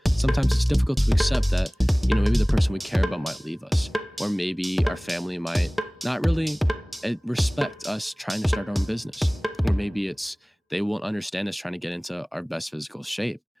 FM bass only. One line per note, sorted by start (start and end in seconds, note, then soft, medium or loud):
0.06 0.37 A1 loud
0.43 0.71 B1 medium
0.74 0.85 B1 medium
0.97 1.62 F#1 medium
1.80 1.87 B1 loud
2.03 2.34 B1 medium
2.35 2.45 F#1 medium
2.49 2.55 F#1 medium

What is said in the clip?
Sometimes it's difficult to accept that, you know, maybe the person we care about might leave us, or maybe our family might not really eh, respect us trying to start our own business, or maybe it's they won't understand us trying to get into our best physical shape